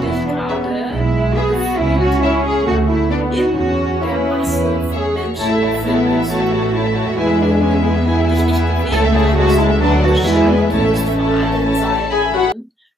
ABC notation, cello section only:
X:1
M:4/4
L:1/8
Q:1/4=135
K:A
V:1 name="Cello section"
E D C B, E2 G F | E F E G F E D F | F2 E4 G F | E2 E2 F2 E F |
E D C B, E2 z2 | A G F E D F E B, | C6- C z |]